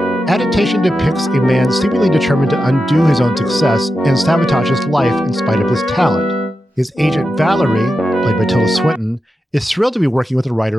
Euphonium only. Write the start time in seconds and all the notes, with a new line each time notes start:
Already playing: F#3
0.89 G3
1.93 F#3
2.94 G3
3.94 F#3
4.97 G3
5.98 G3
6.98 G3
7.97 F#3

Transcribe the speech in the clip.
adaptation depicts a man seemingly determined to undo his own success and sabotage his life in spite of his talent. His agent Valerie, played by Tilda Swinton, is thrilled to be working with a writer